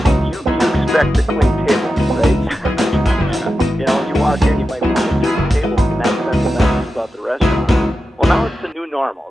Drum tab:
CC |--------|--------|--------|x-----x-|
HH |xxxxxxxo|xxxxxxxo|xxxxxxxo|--------|
CP |--x---x-|--x---x-|--x---x-|--------|
SD |--o---o-|--o---o-|--o---o-|o--oo-o-|
BD |o---oo--|o--o----|o---oo--|o--oo-o-|